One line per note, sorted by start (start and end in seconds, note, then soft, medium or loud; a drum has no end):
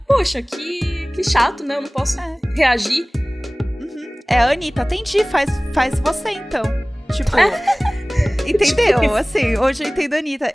0.10 0.45 A#1 medium
0.10 0.26 A#3 medium
0.10 0.26 C#4 medium
0.10 0.26 D#4 medium
0.10 0.27 F#4 medium
0.10 kick loud
0.24 closed hi-hat medium
0.52 0.71 A#3 medium
0.52 0.71 C#4 medium
0.52 0.71 D#4 medium
0.52 0.71 F#4 medium
0.52 snare loud
0.81 1.19 C#2 loud
0.81 1.63 G#3 medium
0.81 1.63 C#4 medium
0.81 1.63 D#4 medium
0.81 1.63 G#4 loud
0.81 kick medium
0.81 closed hi-hat medium
1.27 1.38 B1 medium
1.27 kick loud
1.27 cross-stick medium
1.40 snare loud
1.40 closed hi-hat medium
1.69 1.87 G#3 medium
1.69 1.88 C#4 medium
1.69 1.88 D#4 medium
1.69 1.88 G#4 medium
1.85 snare medium
1.98 2.35 A#1 loud
1.98 2.17 A#3 medium
1.98 2.17 C#4 medium
1.98 2.17 F4 medium
1.98 2.17 G#4 loud
1.98 kick loud
1.98 closed hi-hat medium
2.43 2.78 A#1 medium
2.43 2.59 A#3 medium
2.43 2.59 C#4 medium
2.43 2.59 F4 medium
2.43 2.60 G#4 medium
2.43 kick loud
2.57 closed hi-hat medium
2.85 3.04 A#3 medium
2.85 3.04 C#4 medium
2.85 3.04 F4 medium
2.85 3.04 G#4 medium
2.85 snare loud
3.14 3.52 B1 loud
3.14 3.96 B3 medium
3.14 3.96 D#4 medium
3.14 3.96 F#4 medium
3.14 3.96 G#4 loud
3.14 kick medium
3.14 closed hi-hat medium
3.44 snare medium
3.60 3.71 A#1 loud
3.60 kick loud
3.60 cross-stick medium
4.02 4.21 B3 medium
4.02 4.21 D#4 medium
4.02 4.21 F#4 medium
4.02 4.21 G#4 medium
4.31 4.68 F#1 loud
4.31 5.46 D#3 medium
4.31 4.50 A#3 medium
4.31 5.46 A#3 medium
4.31 6.62 C#4 medium
4.31 4.50 C#4 medium
4.31 4.50 D#4 medium
4.31 5.46 F#4 medium
4.31 4.50 F#4 loud
4.31 4.42 C#5 loud
4.31 kick loud
4.31 closed hi-hat medium
4.31 impact medium
4.76 5.11 A#1 medium
4.76 4.92 A#3 medium
4.76 4.92 C#4 medium
4.76 4.92 D#4 medium
4.76 4.93 F#4 medium
4.76 4.85 D#5 medium
4.76 kick loud
4.90 closed hi-hat medium
5.18 5.37 A#3 medium
5.18 5.37 C#4 medium
5.18 5.37 D#4 medium
5.18 5.37 F#4 medium
5.18 5.29 F#5 medium
5.18 snare loud
5.47 5.85 C#2 loud
5.47 6.63 D#3 medium
5.47 6.29 G#3 medium
5.47 8.94 G#3 medium
5.47 6.29 C#4 medium
5.47 6.29 D#4 medium
5.47 6.63 G#4 medium
5.47 6.29 G#4 loud
5.47 5.59 G#5 medium
5.47 kick medium
5.47 closed hi-hat medium
5.77 5.88 C#5 medium
5.93 6.04 B1 loud
5.93 kick loud
5.93 cross-stick loud
6.06 6.17 D#5 medium
6.06 snare loud
6.06 closed hi-hat medium
6.35 6.54 G#3 medium
6.35 6.54 C#4 medium
6.35 6.54 D#4 medium
6.35 6.54 G#4 medium
6.35 6.46 F#5 medium
6.51 snare medium
6.64 7.01 A#1 loud
6.64 7.80 C#3 medium
6.64 6.83 A#3 medium
6.64 7.80 A#3 medium
6.64 6.83 C#4 medium
6.64 6.83 F4 medium
6.64 7.80 F4 medium
6.64 6.83 G#4 loud
6.64 6.75 C#5 medium
6.64 kick loud
6.64 closed hi-hat medium
7.09 7.44 A#1 medium
7.09 7.25 A#3 medium
7.09 7.25 C#4 medium
7.09 7.25 F4 medium
7.09 7.26 G#4 medium
7.09 7.18 D#5 medium
7.09 kick loud
7.23 closed hi-hat medium
7.51 7.70 A#3 medium
7.51 7.70 C#4 medium
7.51 7.70 F4 medium
7.51 7.70 G#4 medium
7.51 7.62 F5 medium
7.80 8.18 B1 loud
7.80 10.04 D#3 medium
7.80 8.62 B3 medium
7.80 8.96 B3 medium
7.80 8.62 D#4 medium
7.80 10.04 F#4 loud
7.80 8.62 F#4 medium
7.80 8.62 G#4 loud
7.80 7.92 F#5 medium
7.80 kick medium
7.80 closed hi-hat medium
8.10 8.21 B4 medium
8.10 snare medium
8.26 8.60 A#1 loud
8.26 kick loud
8.26 cross-stick loud
8.39 8.50 C#5 medium
8.39 snare loud
8.39 closed hi-hat medium
8.68 8.92 A#1 loud
8.68 8.87 B3 medium
8.68 8.87 D#4 medium
8.68 8.87 F#4 medium
8.68 8.87 G#4 medium
8.68 8.79 D#5 medium
8.97 9.34 F#1 loud
8.97 9.16 A#3 medium
8.97 10.04 A#3 medium
8.97 9.16 C#4 medium
8.97 10.04 C#4 medium
8.97 9.16 D#4 medium
8.97 9.16 F#4 loud
8.97 9.08 C#5 loud
8.97 kick loud
8.97 closed hi-hat medium
9.42 9.77 A#1 medium
9.42 9.58 A#3 medium
9.42 9.58 C#4 medium
9.42 9.58 D#4 medium
9.42 9.59 F#4 medium
9.42 9.51 D#5 medium
9.42 kick loud
9.56 closed hi-hat medium
9.84 10.03 A#3 medium
9.84 10.03 C#4 medium
9.84 10.03 D#4 medium
9.84 10.03 F#4 medium
9.84 9.95 F#5 medium
9.84 snare loud